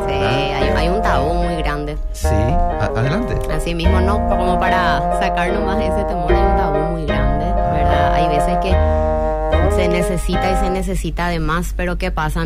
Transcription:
Already playing: G3 F4 G4 A#4 D#5
0.26 F4 G4 D#5
0.60 G#1 D#4 G#4 C5 D#5
0.66 F3
1.08 D#4 G#4 D#5
1.41 D#4 G#4 C5 D#5
2.23 D#2 D#3
2.49 F3
2.69 D#3 D#4 G#4 D#5
2.89 C#3
3.03 C3 D#4 G#4 C5 D#5
3.49 D#4 G#4 D#5
3.84 D#2 D#4 G#4 A#4 D#5
3.88 F3
4.31 D#4 G#4 D#5
4.66 D#4 G#4 A#4 D#5
5.11 D#4 G#4 D#5
5.46 D#2 D#3 F4 G4 A#4 D#5
6.12 F3
6.28 A#1 G3 F4 G4 A#4 D#5
6.74 F4 G4 D#5
7.08 G#1 F3 D#4 G#4 C5 D#5
7.57 D#4 G#4 D#5
7.90 D#4 G#4 C5 D#5
8.37 D#4 G#4 D#5
8.70 D#2 D#3 D#4 G#4 C5 D#5
9.52 D#2 G#3 D#4 G#4 C5 D#5
10.00 D#4 G#4 D#5
10.32 G#1 C4 D#4 G#4 C5 D#5

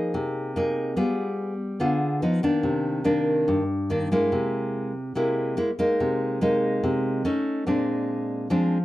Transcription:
Already playing: F3 A#3 D#4 G#4
0.14 C3
0.56 A#3 D#4 G#4
0.97 G3 B3 F4 G#4
1.80 D3 B3 F4 G#4
2.22 F3 B3 D#4
2.43 D#3 A#3 D4
2.63 C3
3.04 D#3 A#3 D4
3.48 G2
3.90 D#3 A#3 D4
4.12 G#3 A#3 E4
4.32 C3
5.15 C3 G#3 A#3 E4
5.57 G#3 A#3 E4
5.79 G#3 A#3 D#4
6.00 C3
6.41 G#3 A#3 D#4
6.83 C3
7.25 A3 C#4 D#4
7.67 A#2 G#3 C4 D4
8.50 F3 G#3 C4 D4

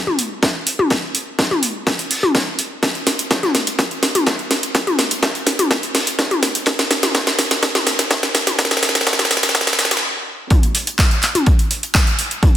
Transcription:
0.07 mid tom
0.18 closed hi-hat, open hi-hat
0.42 kick, snare, closed hi-hat
0.67 closed hi-hat, open hi-hat
0.79 mid tom
0.90 kick, snare, closed hi-hat
1.15 closed hi-hat, open hi-hat
1.39 kick, snare, closed hi-hat
1.51 closed hi-hat, mid tom
1.63 closed hi-hat, open hi-hat
1.87 kick, snare, closed hi-hat
1.99 closed hi-hat, open hi-hat
2.11 open hi-hat
2.23 closed hi-hat, mid tom
2.35 kick, snare, closed hi-hat
2.58 closed hi-hat, open hi-hat
2.82 kick, snare, closed hi-hat
2.95 closed hi-hat
3.07 snare, closed hi-hat, open hi-hat
3.19 closed hi-hat
3.30 kick, snare, closed hi-hat
3.43 snare, closed hi-hat, mid tom
3.55 snare, closed hi-hat, open hi-hat
3.67 closed hi-hat
3.79 kick, snare, closed hi-hat
3.91 closed hi-hat
4.03 snare, closed hi-hat, open hi-hat
4.15 closed hi-hat, mid tom
4.26 kick, snare, closed hi-hat
4.39 closed hi-hat
4.50 snare, closed hi-hat, open hi-hat
4.63 closed hi-hat
4.75 kick, snare, closed hi-hat
4.87 closed hi-hat, mid tom
4.99 snare, closed hi-hat, open hi-hat
5.11 closed hi-hat
5.22 kick, snare, closed hi-hat
5.35 closed hi-hat
5.46 snare, closed hi-hat, open hi-hat
5.59 closed hi-hat, mid tom
5.71 kick, snare, closed hi-hat
5.83 closed hi-hat, open hi-hat
5.95 snare, open hi-hat
6.07 closed hi-hat
6.18 kick, snare, closed hi-hat
6.31 closed hi-hat, mid tom
6.42 snare, closed hi-hat, open hi-hat
6.55 closed hi-hat
6.66 kick, snare, closed hi-hat
6.79 snare, closed hi-hat
6.91 snare, closed hi-hat, open hi-hat
7.03 snare, closed hi-hat, mid tom
7.15 kick, snare, closed hi-hat
7.27 snare, closed hi-hat
7.38 snare, closed hi-hat, open hi-hat
7.51 snare, closed hi-hat
7.63 kick, snare, closed hi-hat
7.75 snare, closed hi-hat, mid tom
7.87 snare, closed hi-hat, open hi-hat
7.99 snare, closed hi-hat
8.10 kick, snare, closed hi-hat
8.23 snare, closed hi-hat
8.35 snare, closed hi-hat, open hi-hat
8.47 snare, closed hi-hat, mid tom
8.59 kick, snare, closed hi-hat
8.65 snare
8.71 snare, closed hi-hat
8.77 snare
8.83 snare, closed hi-hat, open hi-hat
8.89 snare
8.95 snare, closed hi-hat
9.01 snare
9.06 kick, snare, closed hi-hat
9.13 snare
9.19 snare, closed hi-hat, mid tom
9.25 snare
9.31 snare, closed hi-hat, open hi-hat
9.37 snare
9.43 snare, closed hi-hat
9.49 snare
9.55 kick, snare, closed hi-hat
9.61 snare
9.67 snare, open hi-hat
9.73 snare
9.79 snare, closed hi-hat, open hi-hat
9.85 snare
9.91 snare, closed hi-hat, mid tom
9.97 snare
10.50 kick, closed hi-hat, mid tom
10.63 closed hi-hat
10.74 closed hi-hat, open hi-hat
10.87 closed hi-hat
10.98 kick, snare, clap, closed hi-hat
11.11 snare, closed hi-hat
11.22 clap, closed hi-hat, open hi-hat
11.35 closed hi-hat, mid tom
11.46 kick, closed hi-hat
11.59 closed hi-hat
11.71 closed hi-hat, open hi-hat
11.83 closed hi-hat
11.95 kick, snare, clap, closed hi-hat
12.07 closed hi-hat
12.19 closed hi-hat, open hi-hat
12.31 closed hi-hat
12.43 kick, closed hi-hat, mid tom

